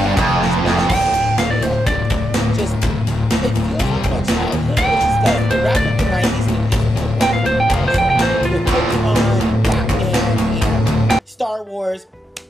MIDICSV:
0, 0, Header, 1, 5, 480
1, 0, Start_track
1, 0, Key_signature, -1, "minor"
1, 0, Tempo, 486224
1, 877, Time_signature, 4, 2, 24, 8
1, 11046, End_track
2, 0, Start_track
2, 0, Title_t, "Lead electric guitar"
2, 0, Program_c, 0, 29
2, 882, Note_on_c, 0, 79, 89
2, 1344, Note_off_c, 0, 79, 0
2, 1367, Note_on_c, 0, 77, 84
2, 1478, Note_off_c, 0, 77, 0
2, 1484, Note_on_c, 0, 74, 78
2, 1609, Note_off_c, 0, 74, 0
2, 1609, Note_on_c, 0, 72, 77
2, 1835, Note_off_c, 0, 72, 0
2, 1845, Note_on_c, 0, 74, 83
2, 2305, Note_off_c, 0, 74, 0
2, 4720, Note_on_c, 0, 79, 95
2, 5183, Note_off_c, 0, 79, 0
2, 5209, Note_on_c, 0, 77, 94
2, 5310, Note_off_c, 0, 77, 0
2, 5310, Note_on_c, 0, 74, 92
2, 5429, Note_off_c, 0, 74, 0
2, 5436, Note_on_c, 0, 72, 85
2, 5668, Note_off_c, 0, 72, 0
2, 5689, Note_on_c, 0, 74, 98
2, 6148, Note_off_c, 0, 74, 0
2, 7131, Note_on_c, 0, 79, 96
2, 7232, Note_off_c, 0, 79, 0
2, 7235, Note_on_c, 0, 77, 91
2, 7352, Note_off_c, 0, 77, 0
2, 7366, Note_on_c, 0, 72, 101
2, 7477, Note_off_c, 0, 72, 0
2, 7502, Note_on_c, 0, 79, 88
2, 7630, Note_off_c, 0, 79, 0
2, 7630, Note_on_c, 0, 77, 84
2, 7730, Note_off_c, 0, 77, 0
2, 7776, Note_on_c, 0, 72, 88
2, 7864, Note_off_c, 0, 72, 0
2, 7879, Note_on_c, 0, 79, 84
2, 7974, Note_off_c, 0, 79, 0
2, 7996, Note_on_c, 0, 79, 94
2, 8093, Note_off_c, 0, 79, 0
2, 8114, Note_on_c, 0, 72, 87
2, 8329, Note_off_c, 0, 72, 0
2, 8343, Note_on_c, 0, 65, 85
2, 9262, Note_off_c, 0, 65, 0
2, 10963, Note_on_c, 0, 79, 111
2, 11046, Note_off_c, 0, 79, 0
2, 11046, End_track
3, 0, Start_track
3, 0, Title_t, "Distorted electric guitar"
3, 0, Program_c, 1, 30
3, 0, Note_on_c, 1, 43, 98
3, 155, Note_off_c, 1, 43, 0
3, 163, Note_on_c, 1, 41, 97
3, 626, Note_off_c, 1, 41, 0
3, 638, Note_on_c, 1, 41, 105
3, 864, Note_off_c, 1, 41, 0
3, 868, Note_on_c, 1, 38, 75
3, 878, Note_on_c, 1, 45, 90
3, 880, Note_on_c, 1, 50, 87
3, 1095, Note_off_c, 1, 38, 0
3, 1103, Note_off_c, 1, 45, 0
3, 1104, Note_off_c, 1, 50, 0
3, 1107, Note_on_c, 1, 38, 61
3, 1119, Note_on_c, 1, 45, 71
3, 1327, Note_off_c, 1, 38, 0
3, 1333, Note_off_c, 1, 45, 0
3, 1356, Note_on_c, 1, 38, 57
3, 1361, Note_on_c, 1, 45, 67
3, 1572, Note_off_c, 1, 38, 0
3, 1574, Note_off_c, 1, 45, 0
3, 1598, Note_on_c, 1, 38, 58
3, 1605, Note_on_c, 1, 45, 68
3, 1813, Note_off_c, 1, 38, 0
3, 1816, Note_off_c, 1, 45, 0
3, 1837, Note_on_c, 1, 38, 74
3, 1847, Note_on_c, 1, 45, 86
3, 2052, Note_off_c, 1, 38, 0
3, 2057, Note_off_c, 1, 45, 0
3, 2076, Note_on_c, 1, 38, 66
3, 2085, Note_on_c, 1, 45, 71
3, 2291, Note_off_c, 1, 38, 0
3, 2296, Note_off_c, 1, 45, 0
3, 2315, Note_on_c, 1, 38, 80
3, 2322, Note_on_c, 1, 45, 81
3, 2531, Note_off_c, 1, 38, 0
3, 2534, Note_off_c, 1, 45, 0
3, 2553, Note_on_c, 1, 38, 61
3, 2559, Note_on_c, 1, 45, 75
3, 2770, Note_off_c, 1, 38, 0
3, 2773, Note_off_c, 1, 45, 0
3, 2804, Note_on_c, 1, 38, 70
3, 2804, Note_on_c, 1, 45, 78
3, 3015, Note_off_c, 1, 38, 0
3, 3015, Note_off_c, 1, 45, 0
3, 3035, Note_on_c, 1, 38, 65
3, 3036, Note_on_c, 1, 45, 70
3, 3251, Note_off_c, 1, 38, 0
3, 3251, Note_off_c, 1, 45, 0
3, 3283, Note_on_c, 1, 38, 61
3, 3287, Note_on_c, 1, 45, 76
3, 3494, Note_off_c, 1, 38, 0
3, 3497, Note_off_c, 1, 45, 0
3, 3516, Note_on_c, 1, 38, 62
3, 3516, Note_on_c, 1, 45, 70
3, 3731, Note_off_c, 1, 38, 0
3, 3731, Note_off_c, 1, 45, 0
3, 3765, Note_on_c, 1, 48, 86
3, 3765, Note_on_c, 1, 55, 96
3, 3782, Note_on_c, 1, 60, 94
3, 3985, Note_off_c, 1, 48, 0
3, 3985, Note_off_c, 1, 55, 0
3, 3994, Note_off_c, 1, 60, 0
3, 4005, Note_on_c, 1, 48, 65
3, 4009, Note_on_c, 1, 55, 75
3, 4215, Note_off_c, 1, 48, 0
3, 4217, Note_off_c, 1, 55, 0
3, 4245, Note_on_c, 1, 39, 90
3, 4246, Note_on_c, 1, 46, 87
3, 4254, Note_on_c, 1, 51, 91
3, 4465, Note_off_c, 1, 39, 0
3, 4466, Note_off_c, 1, 46, 0
3, 4470, Note_off_c, 1, 51, 0
3, 4490, Note_on_c, 1, 39, 64
3, 4490, Note_on_c, 1, 46, 72
3, 4698, Note_off_c, 1, 39, 0
3, 4698, Note_off_c, 1, 46, 0
3, 4722, Note_on_c, 1, 38, 87
3, 4726, Note_on_c, 1, 45, 88
3, 4738, Note_on_c, 1, 50, 97
3, 4944, Note_off_c, 1, 38, 0
3, 4946, Note_off_c, 1, 45, 0
3, 4952, Note_off_c, 1, 50, 0
3, 4962, Note_on_c, 1, 38, 59
3, 4968, Note_on_c, 1, 45, 78
3, 5174, Note_off_c, 1, 38, 0
3, 5177, Note_off_c, 1, 45, 0
3, 5196, Note_on_c, 1, 38, 72
3, 5202, Note_on_c, 1, 45, 75
3, 5411, Note_off_c, 1, 38, 0
3, 5414, Note_off_c, 1, 45, 0
3, 5431, Note_on_c, 1, 38, 64
3, 5434, Note_on_c, 1, 45, 66
3, 5649, Note_off_c, 1, 38, 0
3, 5650, Note_off_c, 1, 45, 0
3, 5670, Note_on_c, 1, 38, 74
3, 5670, Note_on_c, 1, 45, 83
3, 5888, Note_off_c, 1, 45, 0
3, 5889, Note_off_c, 1, 38, 0
3, 5908, Note_on_c, 1, 38, 72
3, 5913, Note_on_c, 1, 45, 72
3, 6127, Note_off_c, 1, 38, 0
3, 6130, Note_off_c, 1, 45, 0
3, 6148, Note_on_c, 1, 38, 73
3, 6155, Note_on_c, 1, 45, 80
3, 6368, Note_off_c, 1, 38, 0
3, 6371, Note_off_c, 1, 45, 0
3, 6394, Note_on_c, 1, 38, 65
3, 6399, Note_on_c, 1, 45, 80
3, 6611, Note_off_c, 1, 38, 0
3, 6613, Note_off_c, 1, 45, 0
3, 6639, Note_on_c, 1, 38, 71
3, 6641, Note_on_c, 1, 45, 71
3, 6853, Note_off_c, 1, 38, 0
3, 6854, Note_off_c, 1, 45, 0
3, 6867, Note_on_c, 1, 38, 70
3, 6871, Note_on_c, 1, 45, 71
3, 7087, Note_off_c, 1, 38, 0
3, 7089, Note_off_c, 1, 45, 0
3, 7104, Note_on_c, 1, 45, 74
3, 7106, Note_on_c, 1, 38, 73
3, 7326, Note_off_c, 1, 45, 0
3, 7327, Note_off_c, 1, 38, 0
3, 7346, Note_on_c, 1, 45, 75
3, 7347, Note_on_c, 1, 38, 68
3, 7567, Note_off_c, 1, 45, 0
3, 7568, Note_off_c, 1, 38, 0
3, 7581, Note_on_c, 1, 41, 82
3, 7595, Note_on_c, 1, 48, 91
3, 7602, Note_on_c, 1, 53, 105
3, 7814, Note_off_c, 1, 41, 0
3, 7821, Note_off_c, 1, 48, 0
3, 7825, Note_off_c, 1, 53, 0
3, 7825, Note_on_c, 1, 41, 64
3, 7834, Note_on_c, 1, 48, 72
3, 8047, Note_off_c, 1, 41, 0
3, 8051, Note_off_c, 1, 48, 0
3, 8065, Note_on_c, 1, 45, 86
3, 8082, Note_on_c, 1, 52, 85
3, 8090, Note_on_c, 1, 57, 98
3, 8297, Note_off_c, 1, 45, 0
3, 8299, Note_off_c, 1, 52, 0
3, 8308, Note_on_c, 1, 45, 69
3, 8309, Note_off_c, 1, 57, 0
3, 8311, Note_on_c, 1, 52, 75
3, 8529, Note_off_c, 1, 45, 0
3, 8530, Note_off_c, 1, 52, 0
3, 8542, Note_on_c, 1, 38, 81
3, 8558, Note_on_c, 1, 45, 89
3, 8561, Note_on_c, 1, 50, 92
3, 8775, Note_off_c, 1, 38, 0
3, 8783, Note_off_c, 1, 45, 0
3, 8785, Note_off_c, 1, 50, 0
3, 8791, Note_on_c, 1, 38, 67
3, 8796, Note_on_c, 1, 45, 75
3, 9010, Note_off_c, 1, 38, 0
3, 9013, Note_off_c, 1, 45, 0
3, 9042, Note_on_c, 1, 38, 75
3, 9045, Note_on_c, 1, 45, 79
3, 9256, Note_off_c, 1, 38, 0
3, 9257, Note_off_c, 1, 45, 0
3, 9280, Note_on_c, 1, 38, 70
3, 9288, Note_on_c, 1, 45, 73
3, 9495, Note_off_c, 1, 38, 0
3, 9499, Note_off_c, 1, 45, 0
3, 9519, Note_on_c, 1, 38, 70
3, 9525, Note_on_c, 1, 45, 88
3, 9735, Note_off_c, 1, 38, 0
3, 9737, Note_off_c, 1, 45, 0
3, 9765, Note_on_c, 1, 38, 65
3, 9770, Note_on_c, 1, 45, 77
3, 9977, Note_off_c, 1, 38, 0
3, 9980, Note_off_c, 1, 45, 0
3, 10014, Note_on_c, 1, 38, 74
3, 10021, Note_on_c, 1, 45, 78
3, 10215, Note_off_c, 1, 38, 0
3, 10224, Note_off_c, 1, 45, 0
3, 10227, Note_on_c, 1, 38, 67
3, 10236, Note_on_c, 1, 45, 69
3, 10449, Note_off_c, 1, 38, 0
3, 10453, Note_off_c, 1, 45, 0
3, 10478, Note_on_c, 1, 38, 75
3, 10489, Note_on_c, 1, 45, 81
3, 10695, Note_off_c, 1, 38, 0
3, 10700, Note_off_c, 1, 45, 0
3, 10728, Note_on_c, 1, 45, 78
3, 10730, Note_on_c, 1, 38, 69
3, 10940, Note_off_c, 1, 45, 0
3, 10941, Note_off_c, 1, 38, 0
3, 10955, Note_on_c, 1, 38, 74
3, 10958, Note_on_c, 1, 45, 70
3, 11046, Note_off_c, 1, 38, 0
3, 11046, Note_off_c, 1, 45, 0
3, 11046, End_track
4, 0, Start_track
4, 0, Title_t, "Fingered electric bass"
4, 0, Program_c, 2, 33
4, 0, Note_on_c, 2, 31, 85
4, 130, Note_off_c, 2, 31, 0
4, 169, Note_on_c, 2, 29, 88
4, 609, Note_off_c, 2, 29, 0
4, 635, Note_on_c, 2, 29, 84
4, 859, Note_off_c, 2, 29, 0
4, 885, Note_on_c, 2, 26, 93
4, 1032, Note_off_c, 2, 26, 0
4, 1103, Note_on_c, 2, 26, 90
4, 1257, Note_off_c, 2, 26, 0
4, 1349, Note_on_c, 2, 26, 84
4, 1501, Note_off_c, 2, 26, 0
4, 1577, Note_on_c, 2, 26, 79
4, 1733, Note_off_c, 2, 26, 0
4, 1840, Note_on_c, 2, 26, 86
4, 1989, Note_off_c, 2, 26, 0
4, 2076, Note_on_c, 2, 26, 83
4, 2226, Note_off_c, 2, 26, 0
4, 2308, Note_on_c, 2, 26, 81
4, 2460, Note_off_c, 2, 26, 0
4, 2544, Note_on_c, 2, 26, 80
4, 2698, Note_off_c, 2, 26, 0
4, 2788, Note_on_c, 2, 26, 91
4, 2940, Note_off_c, 2, 26, 0
4, 3033, Note_on_c, 2, 26, 89
4, 3184, Note_off_c, 2, 26, 0
4, 3269, Note_on_c, 2, 26, 84
4, 3421, Note_off_c, 2, 26, 0
4, 3508, Note_on_c, 2, 26, 78
4, 3660, Note_off_c, 2, 26, 0
4, 3746, Note_on_c, 2, 36, 91
4, 3899, Note_off_c, 2, 36, 0
4, 3986, Note_on_c, 2, 28, 82
4, 4139, Note_off_c, 2, 28, 0
4, 4234, Note_on_c, 2, 27, 84
4, 4385, Note_off_c, 2, 27, 0
4, 4472, Note_on_c, 2, 39, 81
4, 4623, Note_off_c, 2, 39, 0
4, 4705, Note_on_c, 2, 26, 86
4, 4858, Note_off_c, 2, 26, 0
4, 4944, Note_on_c, 2, 26, 91
4, 5098, Note_off_c, 2, 26, 0
4, 5178, Note_on_c, 2, 26, 86
4, 5334, Note_off_c, 2, 26, 0
4, 5414, Note_on_c, 2, 26, 76
4, 5571, Note_off_c, 2, 26, 0
4, 5669, Note_on_c, 2, 26, 97
4, 5821, Note_off_c, 2, 26, 0
4, 5913, Note_on_c, 2, 26, 82
4, 6064, Note_off_c, 2, 26, 0
4, 6140, Note_on_c, 2, 26, 82
4, 6295, Note_off_c, 2, 26, 0
4, 6384, Note_on_c, 2, 26, 89
4, 6538, Note_off_c, 2, 26, 0
4, 6638, Note_on_c, 2, 26, 92
4, 6788, Note_off_c, 2, 26, 0
4, 6860, Note_on_c, 2, 26, 87
4, 7015, Note_off_c, 2, 26, 0
4, 7102, Note_on_c, 2, 26, 86
4, 7257, Note_off_c, 2, 26, 0
4, 7345, Note_on_c, 2, 26, 84
4, 7499, Note_off_c, 2, 26, 0
4, 7594, Note_on_c, 2, 29, 98
4, 7745, Note_off_c, 2, 29, 0
4, 7837, Note_on_c, 2, 29, 85
4, 7987, Note_off_c, 2, 29, 0
4, 8051, Note_on_c, 2, 33, 83
4, 8209, Note_off_c, 2, 33, 0
4, 8301, Note_on_c, 2, 37, 86
4, 8456, Note_off_c, 2, 37, 0
4, 8558, Note_on_c, 2, 26, 91
4, 8708, Note_off_c, 2, 26, 0
4, 8789, Note_on_c, 2, 26, 84
4, 8942, Note_off_c, 2, 26, 0
4, 9023, Note_on_c, 2, 26, 88
4, 9177, Note_off_c, 2, 26, 0
4, 9260, Note_on_c, 2, 26, 82
4, 9416, Note_off_c, 2, 26, 0
4, 9524, Note_on_c, 2, 26, 101
4, 9672, Note_off_c, 2, 26, 0
4, 9758, Note_on_c, 2, 26, 89
4, 9909, Note_off_c, 2, 26, 0
4, 9997, Note_on_c, 2, 26, 88
4, 10148, Note_off_c, 2, 26, 0
4, 10236, Note_on_c, 2, 26, 79
4, 10387, Note_off_c, 2, 26, 0
4, 10483, Note_on_c, 2, 26, 92
4, 10632, Note_off_c, 2, 26, 0
4, 10708, Note_on_c, 2, 26, 89
4, 10862, Note_off_c, 2, 26, 0
4, 10943, Note_on_c, 2, 26, 90
4, 11046, Note_off_c, 2, 26, 0
4, 11046, End_track
5, 0, Start_track
5, 0, Title_t, "Drums"
5, 169, Note_on_c, 9, 36, 115
5, 175, Note_on_c, 9, 51, 72
5, 267, Note_off_c, 9, 36, 0
5, 273, Note_off_c, 9, 51, 0
5, 418, Note_on_c, 9, 38, 63
5, 516, Note_off_c, 9, 38, 0
5, 655, Note_on_c, 9, 38, 90
5, 754, Note_off_c, 9, 38, 0
5, 767, Note_on_c, 9, 38, 79
5, 866, Note_off_c, 9, 38, 0
5, 886, Note_on_c, 9, 36, 117
5, 887, Note_on_c, 9, 49, 111
5, 984, Note_off_c, 9, 36, 0
5, 985, Note_off_c, 9, 49, 0
5, 1124, Note_on_c, 9, 51, 70
5, 1222, Note_off_c, 9, 51, 0
5, 1360, Note_on_c, 9, 51, 88
5, 1363, Note_on_c, 9, 38, 97
5, 1459, Note_off_c, 9, 51, 0
5, 1462, Note_off_c, 9, 38, 0
5, 1603, Note_on_c, 9, 51, 71
5, 1702, Note_off_c, 9, 51, 0
5, 1842, Note_on_c, 9, 36, 103
5, 1843, Note_on_c, 9, 51, 85
5, 1941, Note_off_c, 9, 36, 0
5, 1942, Note_off_c, 9, 51, 0
5, 2072, Note_on_c, 9, 51, 66
5, 2078, Note_on_c, 9, 36, 90
5, 2171, Note_off_c, 9, 51, 0
5, 2177, Note_off_c, 9, 36, 0
5, 2309, Note_on_c, 9, 51, 90
5, 2312, Note_on_c, 9, 38, 107
5, 2408, Note_off_c, 9, 51, 0
5, 2411, Note_off_c, 9, 38, 0
5, 2551, Note_on_c, 9, 51, 68
5, 2650, Note_off_c, 9, 51, 0
5, 2779, Note_on_c, 9, 51, 90
5, 2792, Note_on_c, 9, 36, 109
5, 2878, Note_off_c, 9, 51, 0
5, 2891, Note_off_c, 9, 36, 0
5, 3031, Note_on_c, 9, 51, 63
5, 3130, Note_off_c, 9, 51, 0
5, 3262, Note_on_c, 9, 51, 79
5, 3265, Note_on_c, 9, 38, 105
5, 3361, Note_off_c, 9, 51, 0
5, 3364, Note_off_c, 9, 38, 0
5, 3509, Note_on_c, 9, 51, 61
5, 3608, Note_off_c, 9, 51, 0
5, 3744, Note_on_c, 9, 51, 88
5, 3751, Note_on_c, 9, 36, 101
5, 3843, Note_off_c, 9, 51, 0
5, 3849, Note_off_c, 9, 36, 0
5, 3983, Note_on_c, 9, 51, 62
5, 3991, Note_on_c, 9, 36, 86
5, 4082, Note_off_c, 9, 51, 0
5, 4090, Note_off_c, 9, 36, 0
5, 4225, Note_on_c, 9, 51, 83
5, 4228, Note_on_c, 9, 38, 109
5, 4324, Note_off_c, 9, 51, 0
5, 4327, Note_off_c, 9, 38, 0
5, 4464, Note_on_c, 9, 51, 67
5, 4562, Note_off_c, 9, 51, 0
5, 4706, Note_on_c, 9, 51, 99
5, 4710, Note_on_c, 9, 36, 114
5, 4805, Note_off_c, 9, 51, 0
5, 4808, Note_off_c, 9, 36, 0
5, 4943, Note_on_c, 9, 51, 66
5, 5042, Note_off_c, 9, 51, 0
5, 5190, Note_on_c, 9, 51, 84
5, 5193, Note_on_c, 9, 38, 109
5, 5289, Note_off_c, 9, 51, 0
5, 5292, Note_off_c, 9, 38, 0
5, 5435, Note_on_c, 9, 51, 67
5, 5534, Note_off_c, 9, 51, 0
5, 5674, Note_on_c, 9, 51, 97
5, 5675, Note_on_c, 9, 36, 113
5, 5772, Note_off_c, 9, 51, 0
5, 5774, Note_off_c, 9, 36, 0
5, 5912, Note_on_c, 9, 51, 70
5, 5913, Note_on_c, 9, 36, 91
5, 6011, Note_off_c, 9, 51, 0
5, 6012, Note_off_c, 9, 36, 0
5, 6154, Note_on_c, 9, 51, 100
5, 6157, Note_on_c, 9, 38, 112
5, 6253, Note_off_c, 9, 51, 0
5, 6255, Note_off_c, 9, 38, 0
5, 6400, Note_on_c, 9, 51, 67
5, 6499, Note_off_c, 9, 51, 0
5, 6631, Note_on_c, 9, 51, 98
5, 6636, Note_on_c, 9, 36, 110
5, 6730, Note_off_c, 9, 51, 0
5, 6735, Note_off_c, 9, 36, 0
5, 6880, Note_on_c, 9, 51, 63
5, 6979, Note_off_c, 9, 51, 0
5, 7113, Note_on_c, 9, 51, 84
5, 7116, Note_on_c, 9, 38, 110
5, 7212, Note_off_c, 9, 51, 0
5, 7215, Note_off_c, 9, 38, 0
5, 7362, Note_on_c, 9, 51, 61
5, 7461, Note_off_c, 9, 51, 0
5, 7599, Note_on_c, 9, 36, 106
5, 7601, Note_on_c, 9, 51, 79
5, 7698, Note_off_c, 9, 36, 0
5, 7700, Note_off_c, 9, 51, 0
5, 7839, Note_on_c, 9, 51, 68
5, 7840, Note_on_c, 9, 36, 84
5, 7938, Note_off_c, 9, 51, 0
5, 7939, Note_off_c, 9, 36, 0
5, 8084, Note_on_c, 9, 51, 91
5, 8087, Note_on_c, 9, 38, 110
5, 8183, Note_off_c, 9, 51, 0
5, 8186, Note_off_c, 9, 38, 0
5, 8322, Note_on_c, 9, 51, 67
5, 8421, Note_off_c, 9, 51, 0
5, 8561, Note_on_c, 9, 36, 112
5, 8564, Note_on_c, 9, 51, 96
5, 8660, Note_off_c, 9, 36, 0
5, 8663, Note_off_c, 9, 51, 0
5, 8806, Note_on_c, 9, 51, 69
5, 8905, Note_off_c, 9, 51, 0
5, 9040, Note_on_c, 9, 51, 88
5, 9043, Note_on_c, 9, 38, 103
5, 9138, Note_off_c, 9, 51, 0
5, 9141, Note_off_c, 9, 38, 0
5, 9286, Note_on_c, 9, 51, 66
5, 9385, Note_off_c, 9, 51, 0
5, 9522, Note_on_c, 9, 36, 107
5, 9527, Note_on_c, 9, 51, 90
5, 9621, Note_off_c, 9, 36, 0
5, 9626, Note_off_c, 9, 51, 0
5, 9764, Note_on_c, 9, 36, 84
5, 9769, Note_on_c, 9, 51, 74
5, 9863, Note_off_c, 9, 36, 0
5, 9868, Note_off_c, 9, 51, 0
5, 10010, Note_on_c, 9, 51, 101
5, 10013, Note_on_c, 9, 38, 107
5, 10108, Note_off_c, 9, 51, 0
5, 10111, Note_off_c, 9, 38, 0
5, 10248, Note_on_c, 9, 51, 70
5, 10347, Note_off_c, 9, 51, 0
5, 10482, Note_on_c, 9, 36, 118
5, 10482, Note_on_c, 9, 51, 100
5, 10580, Note_off_c, 9, 36, 0
5, 10581, Note_off_c, 9, 51, 0
5, 10728, Note_on_c, 9, 51, 70
5, 10827, Note_off_c, 9, 51, 0
5, 10961, Note_on_c, 9, 51, 87
5, 10964, Note_on_c, 9, 38, 109
5, 11046, Note_off_c, 9, 38, 0
5, 11046, Note_off_c, 9, 51, 0
5, 11046, End_track
0, 0, End_of_file